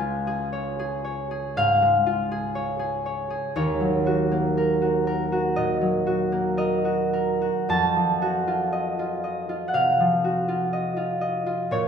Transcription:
Already playing: C#2 G#3 C#5 G#5
0.00 F4
0.27 G#4
0.53 C#5
0.79 G#4
1.04 C#5
1.31 G#4
1.57 G#2 F5
1.82 G#3
2.06 F4
2.32 G#4
2.55 C#5
2.79 G#4
3.06 C#5
3.30 G#4
3.56 D#2 C#5
3.80 F#3
4.06 F#4
4.31 A#3
4.57 A#4
4.82 F#4
5.07 A#4
5.32 F#4
5.56 A#2 D#5
5.81 F#3
6.07 F#4
6.32 A#3
6.57 A#4 D#5
6.85 F#4
7.13 A#4
7.42 F#4
7.69 F2 A5
7.96 F3
8.22 F#4
8.48 F4
8.73 D#5
8.99 F4
9.24 D#5
9.49 F4
9.68 F#5
9.74 C3 F5
10.00 F3
10.24 F#4
10.48 F4
10.73 D#5
10.97 F4
11.21 D#5
11.46 F4
11.71 A#2 C#5

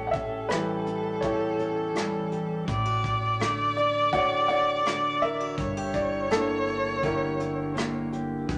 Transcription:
Already playing: A1 A2 G4 A4 C#5
0.07 F#5
0.11 E5, kick, closed hi-hat
0.15 C#4
0.49 E3 G3 E4 G4 B4, cross-stick, closed hi-hat
0.86 closed hi-hat
1.21 E2 E4 G4 C#5, kick, closed hi-hat
1.59 C#4, closed hi-hat
1.95 E3 G3, cross-stick, closed hi-hat
2.32 G4, closed hi-hat
2.67 A1 A2 E4 D5, kick, closed hi-hat
2.85 F#4
3.04 kick, closed hi-hat
3.40 D3 A3, cross-stick, closed hi-hat
3.77 D5, closed hi-hat
4.13 A2 F#4 C#5 D5 F#5, kick, closed hi-hat
4.48 C#5 D5 F#5, closed hi-hat
4.85 D3, cross-stick, closed hi-hat
5.22 E4 A#4 E5, closed hi-hat
5.40 F#4
5.57 G1 G2 E4 C#5, kick, closed hi-hat
5.77 G4
5.94 E4 D5, kick, closed hi-hat
6.30 D3 A#3 D4 E4 A4, cross-stick, closed hi-hat
6.67 closed hi-hat
7.03 D3 D4 E4 G4 A#4, kick, closed hi-hat
7.40 E4, closed hi-hat
7.75 D3 A#3, cross-stick, closed hi-hat
8.12 G4, closed hi-hat
8.48 E1 E2 G4 B4, kick, closed hi-hat

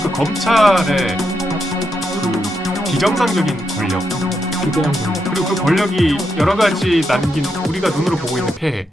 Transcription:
Already playing: F#3 C#4 F#4 F#5, riser
0.04 F#1 F#3, closed hi-hat, high bongo, cabasa
0.15 F#3, closed hi-hat, cabasa
0.25 F#1, closed hi-hat
0.35 F#1, open hi-hat, cabasa
0.46 E1 G#3, closed hi-hat, cabasa
0.57 C#4, closed hi-hat, cabasa
0.67 F#1, closed hi-hat, high bongo, cabasa
0.77 F#1 F#3, open hi-hat, cabasa
0.88 F#1 F#3, cabasa
0.98 E3, closed hi-hat, cabasa
1.09 F#1, closed hi-hat, cabasa
1.19 F#1 F#3, open hi-hat, high bongo, cabasa
1.30 F#1 G#3, closed hi-hat, cabasa
1.40 C#4, closed hi-hat, cabasa
1.50 F#1 E3, closed hi-hat
1.61 F#1, open hi-hat, cabasa
1.71 F#1 F#3, closed hi-hat, cabasa
1.81 E3, closed hi-hat, high bongo, cabasa
1.92 F#1 F#3, closed hi-hat
2.02 F#1 F#3, open hi-hat, cabasa
2.12 E1 G#3, open hi-hat, cabasa
2.23 F#3, closed hi-hat, cabasa
2.34 F#1 F#3, closed hi-hat, high bongo, cabasa
2.44 F#1 G#3, open hi-hat, cabasa
2.55 F#1, closed hi-hat, cabasa
2.65 F#3, closed hi-hat, cabasa
2.75 F#1 G#3, closed hi-hat, cabasa
2.86 F#1 E3, open hi-hat, cabasa
2.96 F#1, closed hi-hat, high bongo, cabasa
3.06 C#4, closed hi-hat, cabasa
3.17 F#1 F#4, closed hi-hat
3.27 F#1 C#4, open hi-hat, cabasa
3.37 F#1 F#3, closed hi-hat, cabasa
3.48 F#3, closed hi-hat, high bongo, cabasa
3.59 F#1, closed hi-hat
3.69 F#1, open hi-hat, cabasa
3.80 E1 G#3, closed hi-hat, cabasa
3.89 C#4, closed hi-hat, cabasa
4.00 F#1, closed hi-hat, cabasa
4.10 F#1 F#3, open hi-hat, high bongo, cabasa
4.21 F#1 F#3, closed hi-hat, cabasa
4.32 E3, closed hi-hat, cabasa
4.42 F#1, closed hi-hat, cabasa
4.52 F#1 F#3, open hi-hat, cabasa
4.63 F#1 G#3, closed hi-hat, high bongo, cabasa
4.73 C#4, closed hi-hat, cabasa
4.84 F#1 E3, closed hi-hat
4.94 F#1, open hi-hat, cabasa
5.05 F#1 F#3, closed hi-hat, cabasa
5.15 E3, closed hi-hat, cabasa
5.25 F#3, closed hi-hat, high bongo, cabasa
5.35 F#1 F#3, open hi-hat, cabasa
5.46 E1 G#3, open hi-hat, cabasa
5.56 F#3, closed hi-hat, cabasa
5.67 F#1 F#3, closed hi-hat, cabasa
5.78 F#1 G#3, open hi-hat, high bongo, cabasa
5.88 F#1, closed hi-hat, cabasa
5.98 F#3, kick, closed hi-hat, cabasa
6.09 F#1 G#3, closed hi-hat, cabasa
6.19 F#1 E3, open hi-hat, high bongo, cabasa
6.29 F#1, closed hi-hat, cabasa
6.40 C#4, kick, closed hi-hat, cabasa
6.50 F#4, closed hi-hat
6.61 F#1 C#4, open hi-hat, cabasa
6.71 F#3, high bongo, cabasa
6.82 F#3, kick, closed hi-hat, cabasa
6.92 F#1, closed hi-hat
7.03 F#1, open hi-hat, cabasa
7.13 E1 G#3, closed hi-hat, cabasa
7.23 C#4, kick, closed hi-hat, cabasa
7.34 F#1, closed hi-hat, high bongo, cabasa
7.44 F#1 F#3, open hi-hat, cabasa
7.55 F#1 F#3, closed hi-hat, cabasa
7.65 E3, kick, closed hi-hat, cabasa
7.75 F#1, closed hi-hat, cabasa
7.86 F#3, open hi-hat, high bongo, cabasa
7.96 F#1 G#3, closed hi-hat, cabasa
8.07 C#4, kick, closed hi-hat, cabasa
8.17 F#1 E3, closed hi-hat
8.27 F#1, open hi-hat, cabasa
8.38 F#1 F#3, closed hi-hat, cabasa
8.48 E3, kick, closed hi-hat, high bongo, cabasa

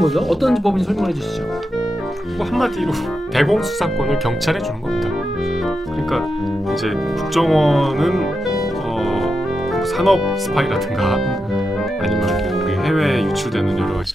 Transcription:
Already playing: G#4
0.17 D#2
0.44 C4 D#4 G#4
0.68 F1
0.95 A3 C4 D#4 F4
1.08 F4
1.19 A1 A4
1.48 A3 C4 F4
1.60 A4
1.71 A#1 A#4
1.99 A#3 D4 F4 G4
2.23 F2 F4
2.51 A#3 D4 F4
2.76 C2 D#4
3.03 G3 C4 D#4 F4
3.28 A1 G4
3.55 G3 C4 D#4 A#4
3.80 G#1 C5
4.06 G#3 C4 D#4
4.31 A1
4.58 G#3 C4 D#4
4.83 A#1 F4
5.09 F3 A#3 D4 G4
5.22 G#4
5.35 F2 G4
5.60 F3 A#3 D4 F4
5.86 D#2 D#4
6.12 G3 A#3 D#4
6.38 G2
6.64 G3 B3 D4 G4
6.70 D#3
6.80 F3 G#4
6.89 C2 D#3 G4
7.17 G3 C4 D#4
7.41 G#1 D3 F4
7.67 G3 C4 D#4
7.82 C3 D#4
7.93 G1 D3 G4
8.18 G3 B3 D4
8.33 G#3 C5
8.43 E1 G3 B4
8.70 D#3 G3 B3 D4 G4
8.84 D#3 G4
8.94 F1 C3 F4
9.20 A3 C4 F4
9.45 F1 C3 G4
9.71 F3 A3 C4 F4 A4
9.95 G1 G3 B4
10.22 B3 D4 G4
10.46 B1 D3 G4
10.71 B3 D4 G4 B4
10.77 G3
10.87 B3 D5
10.98 C2 G3 C5
11.24 C4 D#4 G4
11.48 G2 G3 B4
11.75 G#3 C4 D#4 G4 C5
11.88 B3 D5
11.99 F2 G#3 C5
12.26 C4 F4 G#4
12.49 F#2 F3 G#4
12.76 D#3 C4 F4 G4 G#4
12.89 F3 G#4
13.00 G2 D3 G4
13.27 C4 D4 G4
13.50 G2 D3 F4
13.78 B3 D4 G4

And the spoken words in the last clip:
거죠. 어떤 법인지 설명을 해주시죠. 뭐 한마디로 대공 수사권을 경찰에 주는 겁니다. 음. 그러니까 이제 국정원은 어뭐 산업 스파이라든가 음. 아니면 뭐 우리 해외에 유출되는 여러 가지